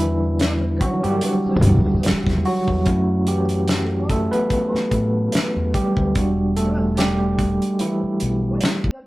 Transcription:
0.00 0.78 E2 medium
0.00 2.88 D3 medium
0.00 0.79 E3 medium
0.00 0.78 G3 medium
0.00 0.78 D4 soft
0.00 0.84 E4 medium
0.00 0.78 F#4 medium
0.39 snare loud
0.39 closed hi-hat medium
0.81 1.03 F#3 medium
0.81 1.02 F#4 medium
0.81 muted fingered electric bass stroke soft
0.81 kick medium
0.81 closed hi-hat medium
1.03 1.20 G2 medium
1.03 1.22 G3 medium
1.03 2.50 G4 medium
1.03 closed hi-hat soft
1.21 1.60 G3 soft
1.21 1.60 D4 soft
1.21 1.60 F#4 medium
1.21 closed hi-hat medium
1.46 muted fingered electric bass stroke soft
1.62 1.99 D2 medium
1.62 closed hi-hat medium
2.03 muted fingered electric bass stroke soft
2.03 snare loud
2.03 closed hi-hat medium
2.27 2.43 E2 medium
2.27 kick medium
2.27 snare soft
2.45 3.25 F#3 medium
2.45 3.30 F#4 medium
2.45 open hi-hat soft
2.68 2.87 E2 medium
2.68 kick medium
2.86 4.28 F#2 medium
2.86 4.11 A3 medium
2.86 6.12 C#4 soft
2.86 6.12 E4 medium
2.86 kick loud
2.86 closed hi-hat medium
3.27 4.07 E3 medium
3.27 4.13 G4 medium
3.27 closed hi-hat medium
3.49 closed hi-hat medium
3.68 snare loud
3.68 closed hi-hat medium
4.09 4.32 A3 medium
4.09 4.33 A4 medium
4.09 kick medium
4.09 closed hi-hat medium
4.31 5.71 B3 medium
4.31 5.70 B4 medium
4.31 closed hi-hat soft
4.50 kick loud
4.50 closed hi-hat medium
4.74 muted fingered electric bass stroke soft
4.74 snare soft
4.91 5.27 A2 medium
4.91 kick medium
4.91 closed hi-hat medium
5.32 muted fingered electric bass stroke soft
5.32 snare loud
5.32 closed hi-hat medium
5.56 5.72 E2 medium
5.74 6.15 G3 medium
5.74 6.59 G4 medium
5.74 kick loud
5.74 closed hi-hat medium
5.97 6.13 D2 medium
5.97 kick medium
6.15 7.57 E1 loud
6.15 6.72 G3 medium
6.15 6.72 D4 medium
6.15 6.72 F#4 medium
6.15 kick loud
6.15 closed hi-hat medium
6.57 6.96 A3 medium
6.57 6.99 A4 medium
6.57 closed hi-hat medium
6.97 7.77 G3 medium
6.97 7.83 G4 medium
6.97 snare loud
6.97 closed hi-hat medium
7.39 kick medium
7.39 closed hi-hat medium
7.62 closed hi-hat soft
7.79 8.91 E3 medium
7.79 8.91 E4 medium
7.79 closed hi-hat medium
8.03 muted fingered electric bass stroke soft
8.20 8.57 B1 medium
8.20 closed hi-hat medium
8.61 muted fingered electric bass stroke soft
8.61 snare loud
8.61 closed hi-hat medium
8.84 8.91 F#1 medium
8.84 kick medium

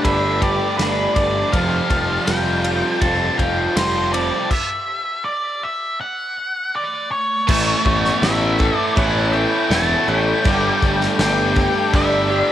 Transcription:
0.00 1.51 G2 medium
0.00 1.52 D3 medium
0.00 0.42 G3 medium
0.00 1.52 G3 medium
0.00 0.78 A3 medium
0.00 1.16 A3 medium
0.00 0.41 B3 medium
0.00 0.78 D4 medium
0.00 0.40 G4 medium
0.00 0.41 G4 medium
0.00 4.47 G4 medium
0.00 0.80 B4 medium
0.00 1.50 D5 medium
0.00 1.50 A5 medium
0.00 1.49 B5 medium
0.04 0.58 G1 loud
0.04 0.78 D4 medium
0.04 1.15 A4 medium
0.04 1.53 B4 medium
0.04 0.43 E5 loud
0.04 kick loud
0.04 ride medium
0.41 1.54 B3 medium
0.41 1.53 G4 medium
0.41 1.54 G4 medium
0.41 0.77 D5 medium
0.41 kick medium
0.41 ride medium
0.77 1.06 G1 medium
0.77 2.28 A3 medium
0.77 1.53 D4 medium
0.77 1.54 D4 medium
0.77 1.14 B4 medium
0.77 snare loud
0.77 ride medium
1.15 1.43 G1 medium
1.15 2.64 A3 medium
1.15 1.53 D4 medium
1.15 1.55 A4 medium
1.15 1.50 D5 medium
1.15 kick medium
1.15 ride medium
1.52 1.80 F1 medium
1.52 4.49 F2 medium
1.52 4.49 C3 medium
1.52 3.39 F3 medium
1.52 3.40 F3 medium
1.52 4.50 F3 loud
1.52 3.39 G3 medium
1.52 2.26 F5 loud
1.52 4.49 F5 medium
1.52 4.49 A5 medium
1.52 4.49 C6 medium
1.52 kick loud
1.52 ride medium
1.90 2.17 F1 medium
1.90 3.39 C4 medium
1.90 3.76 A4 medium
1.90 kick medium
1.90 ride medium
2.26 2.82 F1 medium
2.26 3.75 G3 medium
2.26 3.38 F4 medium
2.26 3.01 A4 medium
2.26 3.04 G5 loud
2.26 snare loud
2.26 ride loud
2.64 4.12 G3 medium
2.64 3.36 F4 medium
2.64 3.75 F4 medium
2.64 ride medium
3.01 3.29 F1 medium
3.01 3.75 C4 medium
3.01 4.51 A4 medium
3.01 4.12 A4 medium
3.01 3.40 A5 loud
3.01 kick loud
3.01 ride medium
3.37 3.66 F1 medium
3.37 4.51 C4 medium
3.37 4.50 F4 medium
3.37 4.51 F4 medium
3.37 3.77 G5 medium
3.37 kick medium
3.37 ride medium
3.76 4.30 F1 medium
3.76 4.51 G3 medium
3.76 4.51 C4 medium
3.76 4.51 F4 medium
3.76 4.12 C5 medium
3.76 snare loud
3.76 ride loud
4.13 4.51 G3 medium
4.13 4.51 C4 medium
4.13 4.51 A4 medium
4.13 4.52 D5 medium
4.13 ride medium
4.51 5.28 E5 loud
4.51 kick loud
4.51 crash medium
5.25 5.63 D5 loud
5.63 6.00 E5 loud
6.01 7.08 F#5 loud
6.76 7.09 D5 medium
7.11 8.26 C#5 loud
7.47 7.72 A1 loud
7.47 8.94 A2 medium
7.47 7.84 E3 medium
7.47 8.95 E3 loud
7.47 10.43 A3 medium
7.47 9.76 A3 medium
7.47 8.99 A3 loud
7.47 12.52 A4 medium
7.47 10.42 E5 medium
7.47 12.52 B5 medium
7.47 10.42 C#6 medium
7.47 kick loud
7.47 crash loud
7.47 crash medium
7.85 8.09 A1 medium
7.85 9.32 E3 medium
7.85 9.71 B3 medium
7.85 kick medium
8.05 snare soft
8.22 8.70 A1 loud
8.22 9.70 B3 medium
8.22 10.08 B3 medium
8.22 9.34 E4 medium
8.22 8.79 E5 loud
8.22 snare loud
8.22 crash medium
8.59 10.47 A4 medium
8.59 9.34 A4 medium
8.59 10.50 A4 medium
8.59 kick loud
8.79 8.98 D5 loud
8.96 9.45 A1 medium
8.96 10.43 A2 medium
8.96 10.43 E3 medium
8.96 10.48 A3 medium
8.96 10.07 C#4 medium
8.96 10.45 E4 medium
8.96 10.46 C#5 medium
8.96 9.32 F#5 loud
8.96 kick loud
8.96 crash medium
9.33 10.44 E3 medium
9.33 10.08 E4 medium
9.33 10.08 A4 medium
9.33 9.71 G5 medium
9.69 9.94 E1 loud
9.69 10.45 B3 medium
9.69 10.46 B3 medium
9.69 10.45 C#5 medium
9.69 10.08 A5 loud
9.69 snare loud
9.69 crash medium
10.08 10.32 A1 medium
10.08 10.45 C#4 medium
10.08 10.46 E4 medium
10.08 10.47 A4 medium
10.08 11.19 G5 loud
10.44 10.69 G1 medium
10.44 11.91 G2 loud
10.44 11.92 D3 loud
10.44 12.30 G3 medium
10.44 10.81 G3 medium
10.44 12.31 G3 medium
10.44 12.52 G5 medium
10.44 12.52 D6 loud
10.44 kick loud
10.44 crash medium
10.48 11.95 G3 loud
10.82 11.06 G1 medium
10.82 12.30 G3 medium
10.82 12.52 A3 medium
10.82 kick medium
11.01 snare soft
11.18 11.67 G1 loud
11.18 12.52 A3 medium
11.18 12.52 B3 medium
11.18 12.29 D4 medium
11.18 11.95 G5 loud
11.18 snare loud
11.18 crash medium
11.56 12.29 G4 medium
11.56 12.52 G4 medium
11.56 12.52 A4 medium
11.56 kick loud
11.93 12.41 G1 medium
11.93 12.52 G2 medium
11.93 12.52 D3 medium
11.93 12.52 G3 medium
11.93 12.52 D4 medium
11.93 12.52 B4 medium
11.93 12.52 E5 loud
11.93 kick loud
11.93 crash medium
12.30 12.52 G3 medium
12.30 12.52 D4 medium
12.30 12.52 G4 medium

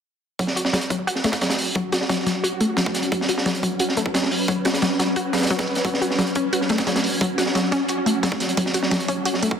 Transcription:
0.39 0.45 F#3 medium
0.39 9.59 F#3 medium
0.39 9.59 C#4 medium
0.39 3.11 F#4 medium
0.39 kick loud
0.39 closed hi-hat medium
0.47 snare soft
0.56 0.66 F#4 medium
0.56 closed hi-hat medium
0.65 snare medium
0.73 0.83 F#3 medium
0.73 snare loud
0.73 closed hi-hat medium
0.81 closed hi-hat soft
0.90 1.04 F#3 medium
0.90 kick medium
0.90 closed hi-hat medium
1.07 1.13 F#4 medium
1.07 closed hi-hat medium
1.15 snare soft
1.24 1.34 A3 medium
1.24 snare loud
1.24 closed hi-hat medium
1.32 kick loud
1.32 snare medium
1.32 closed hi-hat medium
1.41 1.47 F#3 medium
1.41 snare loud
1.41 closed hi-hat medium
1.50 snare medium
1.50 closed hi-hat medium
1.58 closed hi-hat medium
1.58 open hi-hat medium
1.75 1.81 F#3 medium
1.75 kick loud
1.75 closed hi-hat medium
1.92 2.02 F#4 medium
1.92 snare soft
1.92 closed hi-hat medium
2.01 snare soft
2.09 2.19 F#3 medium
2.09 snare loud
2.09 closed hi-hat medium
2.26 2.41 F#3 medium
2.26 snare soft
2.26 closed hi-hat medium
2.44 2.49 F#4 medium
2.44 closed hi-hat medium
2.61 2.70 A3 medium
2.61 closed hi-hat medium
2.77 2.83 F#3 medium
2.77 snare loud
2.77 closed hi-hat medium
2.86 kick loud
2.95 snare soft
2.95 closed hi-hat medium
3.03 closed hi-hat soft
3.12 3.17 F#3 medium
3.12 5.84 B4 medium
3.12 kick loud
3.12 closed hi-hat medium
3.21 snare soft
3.29 3.38 F#4 medium
3.29 closed hi-hat medium
3.38 snare medium
3.46 3.55 F#3 medium
3.46 snare loud
3.46 closed hi-hat medium
3.55 closed hi-hat soft
3.63 3.77 F#3 medium
3.63 kick medium
3.63 closed hi-hat medium
3.79 3.86 F#4 medium
3.79 closed hi-hat medium
3.89 snare soft
3.97 4.06 A3 medium
3.97 closed hi-hat medium
4.06 kick loud
4.14 4.20 F#3 medium
4.14 snare loud
4.14 closed hi-hat medium
4.22 snare soft
4.31 closed hi-hat medium
4.31 open hi-hat medium
4.48 4.54 F#3 medium
4.48 kick loud
4.48 closed hi-hat medium
4.65 4.75 F#4 medium
4.65 snare loud
4.65 closed hi-hat medium
4.74 snare loud
4.74 closed hi-hat medium
4.82 4.92 F#3 medium
4.82 snare loud
4.82 closed hi-hat medium
4.99 5.13 F#3 medium
4.99 snare soft
4.99 closed hi-hat medium
5.16 5.22 F#4 medium
5.16 closed hi-hat medium
5.33 5.43 F#3 medium
5.33 snare medium
5.33 closed hi-hat medium
5.37 snare medium
5.37 closed hi-hat medium
5.42 snare medium
5.42 closed hi-hat medium
5.46 snare medium
5.46 closed hi-hat medium
5.50 5.60 F#3 medium
5.50 snare soft
5.50 closed hi-hat medium
5.58 kick loud
5.58 snare loud
5.58 closed hi-hat medium
5.68 closed hi-hat medium
5.75 snare soft
5.75 closed hi-hat medium
5.85 5.90 F#3 medium
5.85 8.56 F#4 medium
5.85 kick loud
5.85 closed hi-hat medium
5.94 snare soft
6.02 6.11 F#4 medium
6.02 closed hi-hat medium
6.10 snare soft
6.19 6.28 F#3 medium
6.19 snare loud
6.19 closed hi-hat medium
6.27 closed hi-hat soft
6.35 6.50 C#4 loud
6.35 kick medium
6.35 closed hi-hat medium
6.53 6.58 F#4 medium
6.53 closed hi-hat medium
6.61 snare soft
6.69 6.79 A3 medium
6.69 snare loud
6.69 closed hi-hat medium
6.78 kick loud
6.78 snare medium
6.78 closed hi-hat medium
6.87 6.92 F#3 medium
6.87 snare loud
6.87 closed hi-hat medium
6.96 snare loud
6.96 closed hi-hat medium
7.04 closed hi-hat medium
7.04 open hi-hat medium
7.21 7.27 F#3 medium
7.21 kick loud
7.21 closed hi-hat medium
7.38 7.47 F#4 medium
7.38 snare soft
7.38 closed hi-hat medium
7.46 snare soft
7.55 7.64 F#3 medium
7.55 snare loud
7.55 closed hi-hat medium
7.71 7.86 C#4 loud
7.71 snare soft
7.71 closed hi-hat medium
7.88 7.95 F#4 medium
7.88 closed hi-hat medium
8.06 8.15 A3 medium
8.06 closed hi-hat medium
8.23 8.29 F#3 medium
8.23 snare loud
8.23 closed hi-hat medium
8.32 kick loud
8.40 snare soft
8.40 closed hi-hat medium
8.49 closed hi-hat soft
8.57 8.63 F#3 medium
8.57 9.59 A4 medium
8.57 kick loud
8.57 closed hi-hat medium
8.66 snare soft
8.74 8.84 F#4 medium
8.74 closed hi-hat medium
8.83 snare medium
8.91 9.01 F#3 medium
8.91 snare loud
8.91 closed hi-hat medium
9.00 closed hi-hat soft
9.08 9.22 C#4 loud
9.08 kick medium
9.08 closed hi-hat medium
9.25 9.31 F#4 medium
9.25 closed hi-hat medium
9.34 snare soft
9.43 9.52 A3 medium
9.43 closed hi-hat medium
9.51 kick loud

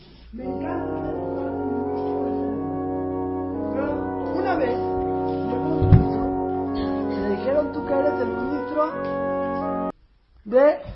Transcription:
0.40 4.54 F#2 soft
0.40 2.55 C#3 soft
0.40 0.79 F#3 soft
0.40 1.46 F#4 soft
0.40 1.45 A#4 soft
0.77 1.15 D#3 soft
1.13 1.51 F3 soft
1.49 2.51 F#3 soft
1.49 2.52 G#4 soft
1.49 1.86 A#4 soft
1.85 2.19 B4 soft
2.20 3.53 C#5 soft
2.52 5.61 D#3 soft
2.52 3.55 F#3 soft
2.52 3.54 F#4 soft
3.53 3.89 G#3 soft
3.53 4.58 D#4 soft
3.53 4.61 B4 soft
3.88 4.23 F#3 soft
4.22 4.57 F3 soft
4.57 8.53 F#2 soft
4.57 6.62 F#3 soft
4.57 5.58 F#4 soft
4.57 6.66 A#4 soft
5.61 5.98 D#3 medium
5.61 6.64 F#4 soft
5.96 6.30 C#3 medium
6.31 7.44 C#3 soft
6.66 7.45 G#3 soft
6.66 7.59 F#4 soft
6.66 7.04 C#5 soft
7.03 7.37 B4 medium
7.38 7.74 A#4 soft
7.74 8.53 A#2 soft
7.74 8.53 F#3 soft
7.74 8.55 F#4 soft
7.74 8.53 A#4 medium
8.52 8.92 B4 soft
8.89 9.90 F#1 soft
8.89 9.90 F#3 soft
8.89 9.90 A#3 soft
8.89 9.90 C#4 soft
8.89 9.63 C#5 medium
9.62 9.90 D#5 medium

